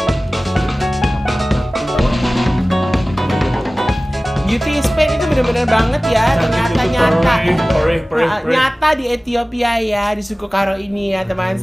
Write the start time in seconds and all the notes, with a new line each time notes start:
0.07 F#1 E5, kick, closed hi-hat
0.33 F#4 A4 C#5, cross-stick, closed hi-hat
0.45 F#2 F#4 A4 C#5, closed hi-hat
0.55 F#5, kick, closed hi-hat
0.68 C#2, cross-stick
0.80 F#4 A4 C#5, closed hi-hat
0.92 closed hi-hat
1.02 G#5, kick, closed hi-hat
1.25 F#4 A4 D#5 F#5, cross-stick, closed hi-hat
1.39 F#4 A4 D#5, closed hi-hat
1.51 kick, closed hi-hat
1.73 E5, cross-stick, closed hi-hat
1.87 F#4 A4 C#5, closed hi-hat
1.95 B1 D#5, kick
1.99 snare
2.11 snare
2.23 D#4 F#4 B4, snare
2.34 B2 D#4 F#4 B4, snare
2.46 kick, high tom
2.58 F#2, high tom
2.70 D#4 F#4 C#5, high tom
2.82 mid tom
2.94 kick, mid tom
3.06 mid tom
3.17 D#4 F#4 B4, mid tom
3.29 D#4 F#4 B4, mid tom
3.41 kick, mid tom
3.54 floor tom
3.65 floor tom
3.77 D#4 F#4 B4, floor tom
3.88 C#2 G#5, kick, closed hi-hat
4.13 E4 G#4 C#5, closed hi-hat
4.24 C#2 E4 G#4 C#5 F#5, closed hi-hat
4.36 kick, closed hi-hat
4.49 cross-stick
4.61 E4 G#4 C#5 E5, closed hi-hat
4.69 E5, closed hi-hat
4.78 E5
4.84 E5, kick, cross-stick, closed hi-hat
4.91 E5
5.00 E5
5.07 C#2 E4 G#4 D#5 E5, closed hi-hat
5.20 E4 G#4 C#5 D#5, closed hi-hat
5.32 E2, kick, closed hi-hat
5.44 cross-stick
5.56 closed hi-hat
5.67 E4 G#4 C#5 F#5, closed hi-hat
5.79 A1, kick, closed hi-hat
6.03 E4 A4 C#5 E5, closed hi-hat
6.12 A1 E5, closed hi-hat
6.16 E4 A4 C#5 E5
6.26 E5, kick, closed hi-hat
6.35 E5
6.40 E5, cross-stick
6.50 E4 A4 C#5 E5, closed hi-hat
6.58 E5
6.65 E5, closed hi-hat
6.73 E5, kick, snare
6.81 E5
6.89 E5
6.97 A1 E4 A4 C#5 E5, high tom
7.03 E5
7.11 E4 A4 C#5 E5, high tom
7.19 A1 E5
7.23 E5, kick, mid tom
7.33 E5
7.47 floor tom
7.57 E4 A4 E5, floor tom
7.69 C#2 E4 G#4 C#5, kick, crash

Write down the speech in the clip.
bubuk mesiu ke atas luka pahatan. Uh. Bo, cantik tuh perih ya, Bo. Beauty is pain itu benar-benar banget ya. Cantik Ternyata nyata. perih, perih, perih, Nah, perih. nyata di Ethiopia ya di suku Karo ini ya teman Aduh.